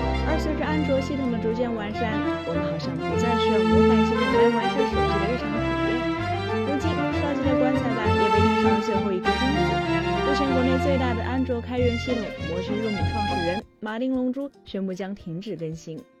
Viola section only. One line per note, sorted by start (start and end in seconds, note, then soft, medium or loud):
0.00 0.26 E3 soft
0.00 0.26 C4 soft
0.29 0.62 G3 soft
0.29 0.62 A#3 soft
0.62 0.92 F3 soft
0.62 0.92 C4 soft
0.95 1.28 A3 soft
1.28 1.59 F3 soft
1.61 1.93 E3 soft
1.93 2.07 F4 medium
2.10 2.24 D4 medium
2.24 2.32 E4 medium
2.54 2.62 D4 medium
2.83 2.89 C4 medium
2.99 3.13 F4 medium
3.13 4.15 A4 medium
4.17 4.32 C5 medium
4.31 4.61 A#4 medium
4.62 4.68 G4 medium
4.78 4.83 A4 medium
4.92 5.07 G4 medium
5.08 5.23 E4 medium
5.23 5.39 F4 medium
5.40 5.55 D4 medium
5.55 6.18 E4 medium
6.19 6.34 F4 medium
6.35 6.50 G4 medium
6.50 6.66 A4 medium
6.67 6.82 G4 medium
6.81 6.96 F4 medium
6.98 7.13 D4 medium
7.13 7.28 E4 medium
7.29 7.43 C4 medium
7.43 7.74 D4 medium
7.74 7.89 C4 medium
7.91 8.05 F4 medium
8.04 8.93 A4 medium
9.26 9.34 G4 loud
9.56 9.85 F4 medium
9.86 10.01 E4 medium
10.03 10.17 F4 medium
10.17 10.49 G4 medium
10.48 11.12 F4 medium
12.09 12.32 G#3 soft
12.09 12.32 C4 soft
12.69 12.91 A#3 soft
12.69 12.91 C4 soft
13.29 13.52 G#3 medium
13.29 13.52 C4 soft